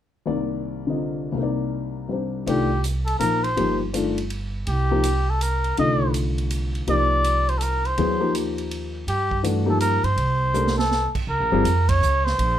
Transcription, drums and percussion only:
0, 0, Header, 1, 2, 480
1, 0, Start_track
1, 0, Tempo, 366972
1, 348, Time_signature, 3, 2, 24, 8
1, 16456, End_track
2, 0, Start_track
2, 0, Title_t, "Drums"
2, 3234, Note_on_c, 9, 51, 49
2, 3365, Note_off_c, 9, 51, 0
2, 3712, Note_on_c, 9, 44, 52
2, 3712, Note_on_c, 9, 51, 47
2, 3843, Note_off_c, 9, 44, 0
2, 3843, Note_off_c, 9, 51, 0
2, 4021, Note_on_c, 9, 51, 40
2, 4152, Note_off_c, 9, 51, 0
2, 4190, Note_on_c, 9, 44, 50
2, 4190, Note_on_c, 9, 51, 54
2, 4321, Note_off_c, 9, 44, 0
2, 4321, Note_off_c, 9, 51, 0
2, 4502, Note_on_c, 9, 51, 35
2, 4632, Note_off_c, 9, 51, 0
2, 4672, Note_on_c, 9, 51, 45
2, 4803, Note_off_c, 9, 51, 0
2, 5152, Note_on_c, 9, 44, 48
2, 5152, Note_on_c, 9, 51, 54
2, 5283, Note_off_c, 9, 44, 0
2, 5283, Note_off_c, 9, 51, 0
2, 5464, Note_on_c, 9, 51, 37
2, 5594, Note_off_c, 9, 51, 0
2, 5627, Note_on_c, 9, 51, 44
2, 5757, Note_off_c, 9, 51, 0
2, 6102, Note_on_c, 9, 51, 46
2, 6233, Note_off_c, 9, 51, 0
2, 6586, Note_on_c, 9, 44, 57
2, 6586, Note_on_c, 9, 51, 62
2, 6716, Note_off_c, 9, 44, 0
2, 6716, Note_off_c, 9, 51, 0
2, 7075, Note_on_c, 9, 44, 48
2, 7075, Note_on_c, 9, 51, 53
2, 7206, Note_off_c, 9, 44, 0
2, 7206, Note_off_c, 9, 51, 0
2, 7379, Note_on_c, 9, 51, 31
2, 7510, Note_off_c, 9, 51, 0
2, 7550, Note_on_c, 9, 51, 44
2, 7681, Note_off_c, 9, 51, 0
2, 8030, Note_on_c, 9, 44, 48
2, 8030, Note_on_c, 9, 51, 53
2, 8161, Note_off_c, 9, 44, 0
2, 8161, Note_off_c, 9, 51, 0
2, 8345, Note_on_c, 9, 51, 37
2, 8476, Note_off_c, 9, 51, 0
2, 8508, Note_on_c, 9, 44, 52
2, 8508, Note_on_c, 9, 51, 58
2, 8639, Note_off_c, 9, 44, 0
2, 8639, Note_off_c, 9, 51, 0
2, 8827, Note_on_c, 9, 51, 30
2, 8958, Note_off_c, 9, 51, 0
2, 8992, Note_on_c, 9, 51, 45
2, 9122, Note_off_c, 9, 51, 0
2, 9474, Note_on_c, 9, 44, 45
2, 9474, Note_on_c, 9, 51, 53
2, 9604, Note_off_c, 9, 44, 0
2, 9604, Note_off_c, 9, 51, 0
2, 9792, Note_on_c, 9, 51, 34
2, 9923, Note_off_c, 9, 51, 0
2, 9949, Note_on_c, 9, 44, 57
2, 9949, Note_on_c, 9, 51, 52
2, 10080, Note_off_c, 9, 44, 0
2, 10080, Note_off_c, 9, 51, 0
2, 10268, Note_on_c, 9, 51, 32
2, 10399, Note_off_c, 9, 51, 0
2, 10432, Note_on_c, 9, 51, 43
2, 10563, Note_off_c, 9, 51, 0
2, 10917, Note_on_c, 9, 44, 47
2, 10917, Note_on_c, 9, 51, 55
2, 11048, Note_off_c, 9, 44, 0
2, 11048, Note_off_c, 9, 51, 0
2, 11223, Note_on_c, 9, 51, 34
2, 11354, Note_off_c, 9, 51, 0
2, 11395, Note_on_c, 9, 51, 49
2, 11526, Note_off_c, 9, 51, 0
2, 11874, Note_on_c, 9, 51, 53
2, 12005, Note_off_c, 9, 51, 0
2, 12183, Note_on_c, 9, 36, 40
2, 12314, Note_off_c, 9, 36, 0
2, 12352, Note_on_c, 9, 44, 43
2, 12352, Note_on_c, 9, 51, 53
2, 12483, Note_off_c, 9, 44, 0
2, 12483, Note_off_c, 9, 51, 0
2, 12824, Note_on_c, 9, 44, 45
2, 12824, Note_on_c, 9, 51, 52
2, 12955, Note_off_c, 9, 44, 0
2, 12955, Note_off_c, 9, 51, 0
2, 13133, Note_on_c, 9, 51, 34
2, 13263, Note_off_c, 9, 51, 0
2, 13308, Note_on_c, 9, 51, 45
2, 13439, Note_off_c, 9, 51, 0
2, 13786, Note_on_c, 9, 44, 46
2, 13789, Note_on_c, 9, 48, 37
2, 13917, Note_off_c, 9, 44, 0
2, 13920, Note_off_c, 9, 48, 0
2, 13955, Note_on_c, 9, 38, 45
2, 14086, Note_off_c, 9, 38, 0
2, 14112, Note_on_c, 9, 38, 67
2, 14243, Note_off_c, 9, 38, 0
2, 14272, Note_on_c, 9, 38, 48
2, 14403, Note_off_c, 9, 38, 0
2, 14585, Note_on_c, 9, 49, 54
2, 14586, Note_on_c, 9, 36, 54
2, 14716, Note_off_c, 9, 36, 0
2, 14716, Note_off_c, 9, 49, 0
2, 15239, Note_on_c, 9, 44, 53
2, 15239, Note_on_c, 9, 51, 57
2, 15370, Note_off_c, 9, 44, 0
2, 15370, Note_off_c, 9, 51, 0
2, 15550, Note_on_c, 9, 51, 69
2, 15551, Note_on_c, 9, 36, 81
2, 15681, Note_off_c, 9, 51, 0
2, 15682, Note_off_c, 9, 36, 0
2, 15726, Note_on_c, 9, 44, 58
2, 15857, Note_off_c, 9, 44, 0
2, 16043, Note_on_c, 9, 38, 34
2, 16174, Note_off_c, 9, 38, 0
2, 16206, Note_on_c, 9, 51, 53
2, 16337, Note_off_c, 9, 51, 0
2, 16456, End_track
0, 0, End_of_file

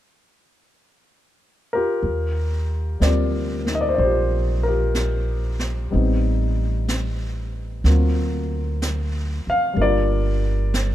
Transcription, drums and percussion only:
0, 0, Header, 1, 2, 480
1, 0, Start_track
1, 0, Key_signature, -3, "major"
1, 0, Tempo, 966184
1, 1011, Time_signature, 4, 2, 24, 8
1, 5436, End_track
2, 0, Start_track
2, 0, Title_t, "Drums"
2, 1010, Note_on_c, 9, 25, 24
2, 1498, Note_off_c, 9, 25, 0
2, 1498, Note_on_c, 9, 25, 29
2, 1498, Note_on_c, 9, 38, 35
2, 1498, Note_on_c, 9, 44, 40
2, 1548, Note_off_c, 9, 38, 0
2, 1548, Note_off_c, 9, 44, 0
2, 1822, Note_on_c, 9, 38, 20
2, 1871, Note_off_c, 9, 38, 0
2, 1981, Note_off_c, 9, 25, 0
2, 1981, Note_on_c, 9, 25, 28
2, 2457, Note_off_c, 9, 25, 0
2, 2457, Note_on_c, 9, 25, 29
2, 2457, Note_on_c, 9, 38, 34
2, 2457, Note_on_c, 9, 44, 42
2, 2507, Note_off_c, 9, 38, 0
2, 2507, Note_off_c, 9, 44, 0
2, 2779, Note_on_c, 9, 38, 21
2, 2828, Note_off_c, 9, 38, 0
2, 2942, Note_off_c, 9, 25, 0
2, 2942, Note_on_c, 9, 25, 32
2, 3420, Note_off_c, 9, 25, 0
2, 3420, Note_on_c, 9, 25, 27
2, 3420, Note_on_c, 9, 38, 35
2, 3420, Note_on_c, 9, 44, 39
2, 3470, Note_off_c, 9, 38, 0
2, 3470, Note_off_c, 9, 44, 0
2, 3897, Note_off_c, 9, 25, 0
2, 3897, Note_on_c, 9, 25, 31
2, 3897, Note_on_c, 9, 38, 23
2, 3947, Note_off_c, 9, 38, 0
2, 4382, Note_off_c, 9, 25, 0
2, 4382, Note_on_c, 9, 25, 29
2, 4382, Note_on_c, 9, 38, 31
2, 4382, Note_on_c, 9, 44, 39
2, 4431, Note_off_c, 9, 38, 0
2, 4431, Note_off_c, 9, 44, 0
2, 4860, Note_off_c, 9, 25, 0
2, 4860, Note_on_c, 9, 25, 25
2, 5335, Note_off_c, 9, 25, 0
2, 5335, Note_on_c, 9, 25, 32
2, 5335, Note_on_c, 9, 38, 36
2, 5335, Note_on_c, 9, 44, 42
2, 5385, Note_off_c, 9, 38, 0
2, 5385, Note_off_c, 9, 44, 0
2, 5436, Note_off_c, 9, 25, 0
2, 5436, End_track
0, 0, End_of_file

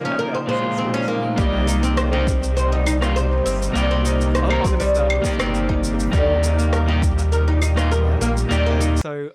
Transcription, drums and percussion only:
0, 0, Header, 1, 2, 480
1, 0, Start_track
1, 0, Tempo, 594059
1, 1114, Time_signature, 4, 2, 24, 8
1, 7284, End_track
2, 0, Start_track
2, 0, Title_t, "Drums"
2, 1115, Note_on_c, 9, 36, 110
2, 1120, Note_on_c, 9, 82, 31
2, 1196, Note_off_c, 9, 36, 0
2, 1201, Note_off_c, 9, 82, 0
2, 1360, Note_on_c, 9, 82, 80
2, 1441, Note_off_c, 9, 82, 0
2, 1486, Note_on_c, 9, 82, 41
2, 1567, Note_off_c, 9, 82, 0
2, 1596, Note_on_c, 9, 37, 79
2, 1599, Note_on_c, 9, 82, 33
2, 1677, Note_off_c, 9, 37, 0
2, 1680, Note_off_c, 9, 82, 0
2, 1835, Note_on_c, 9, 36, 102
2, 1840, Note_on_c, 9, 82, 68
2, 1915, Note_off_c, 9, 36, 0
2, 1921, Note_off_c, 9, 82, 0
2, 1966, Note_on_c, 9, 82, 46
2, 2047, Note_off_c, 9, 82, 0
2, 2080, Note_on_c, 9, 82, 35
2, 2161, Note_off_c, 9, 82, 0
2, 2316, Note_on_c, 9, 75, 64
2, 2320, Note_on_c, 9, 82, 74
2, 2397, Note_off_c, 9, 75, 0
2, 2400, Note_off_c, 9, 82, 0
2, 2443, Note_on_c, 9, 37, 78
2, 2447, Note_on_c, 9, 82, 42
2, 2524, Note_off_c, 9, 37, 0
2, 2527, Note_off_c, 9, 82, 0
2, 2562, Note_on_c, 9, 82, 33
2, 2643, Note_off_c, 9, 82, 0
2, 2801, Note_on_c, 9, 82, 76
2, 2881, Note_off_c, 9, 82, 0
2, 2926, Note_on_c, 9, 82, 45
2, 3007, Note_off_c, 9, 82, 0
2, 3039, Note_on_c, 9, 82, 35
2, 3120, Note_off_c, 9, 82, 0
2, 3276, Note_on_c, 9, 82, 80
2, 3357, Note_off_c, 9, 82, 0
2, 3402, Note_on_c, 9, 82, 44
2, 3483, Note_off_c, 9, 82, 0
2, 3515, Note_on_c, 9, 37, 78
2, 3518, Note_on_c, 9, 82, 33
2, 3595, Note_off_c, 9, 37, 0
2, 3599, Note_off_c, 9, 82, 0
2, 3640, Note_on_c, 9, 75, 64
2, 3721, Note_off_c, 9, 75, 0
2, 3754, Note_on_c, 9, 36, 109
2, 3758, Note_on_c, 9, 82, 72
2, 3835, Note_off_c, 9, 36, 0
2, 3839, Note_off_c, 9, 82, 0
2, 3884, Note_on_c, 9, 82, 49
2, 3965, Note_off_c, 9, 82, 0
2, 3999, Note_on_c, 9, 82, 33
2, 4079, Note_off_c, 9, 82, 0
2, 4121, Note_on_c, 9, 75, 84
2, 4202, Note_off_c, 9, 75, 0
2, 4234, Note_on_c, 9, 36, 60
2, 4239, Note_on_c, 9, 82, 81
2, 4314, Note_off_c, 9, 36, 0
2, 4320, Note_off_c, 9, 82, 0
2, 4361, Note_on_c, 9, 37, 79
2, 4361, Note_on_c, 9, 75, 58
2, 4365, Note_on_c, 9, 82, 43
2, 4442, Note_off_c, 9, 37, 0
2, 4442, Note_off_c, 9, 75, 0
2, 4445, Note_off_c, 9, 82, 0
2, 4479, Note_on_c, 9, 82, 33
2, 4560, Note_off_c, 9, 82, 0
2, 4600, Note_on_c, 9, 36, 64
2, 4681, Note_off_c, 9, 36, 0
2, 4718, Note_on_c, 9, 82, 73
2, 4799, Note_off_c, 9, 82, 0
2, 4846, Note_on_c, 9, 82, 51
2, 4927, Note_off_c, 9, 82, 0
2, 4954, Note_on_c, 9, 36, 116
2, 4960, Note_on_c, 9, 82, 34
2, 5034, Note_off_c, 9, 36, 0
2, 5041, Note_off_c, 9, 82, 0
2, 5201, Note_on_c, 9, 82, 84
2, 5282, Note_off_c, 9, 82, 0
2, 5326, Note_on_c, 9, 82, 43
2, 5406, Note_off_c, 9, 82, 0
2, 5436, Note_on_c, 9, 37, 81
2, 5440, Note_on_c, 9, 82, 34
2, 5517, Note_off_c, 9, 37, 0
2, 5520, Note_off_c, 9, 82, 0
2, 5674, Note_on_c, 9, 36, 115
2, 5680, Note_on_c, 9, 82, 79
2, 5755, Note_off_c, 9, 36, 0
2, 5761, Note_off_c, 9, 82, 0
2, 5806, Note_on_c, 9, 82, 48
2, 5886, Note_off_c, 9, 82, 0
2, 5919, Note_on_c, 9, 82, 35
2, 6000, Note_off_c, 9, 82, 0
2, 6155, Note_on_c, 9, 75, 56
2, 6158, Note_on_c, 9, 82, 80
2, 6236, Note_off_c, 9, 75, 0
2, 6239, Note_off_c, 9, 82, 0
2, 6281, Note_on_c, 9, 37, 79
2, 6285, Note_on_c, 9, 82, 48
2, 6362, Note_off_c, 9, 37, 0
2, 6366, Note_off_c, 9, 82, 0
2, 6400, Note_on_c, 9, 82, 34
2, 6480, Note_off_c, 9, 82, 0
2, 6640, Note_on_c, 9, 82, 77
2, 6721, Note_off_c, 9, 82, 0
2, 6766, Note_on_c, 9, 82, 49
2, 6846, Note_off_c, 9, 82, 0
2, 6883, Note_on_c, 9, 82, 34
2, 6963, Note_off_c, 9, 82, 0
2, 7122, Note_on_c, 9, 82, 82
2, 7202, Note_off_c, 9, 82, 0
2, 7247, Note_on_c, 9, 82, 42
2, 7284, Note_off_c, 9, 82, 0
2, 7284, End_track
0, 0, End_of_file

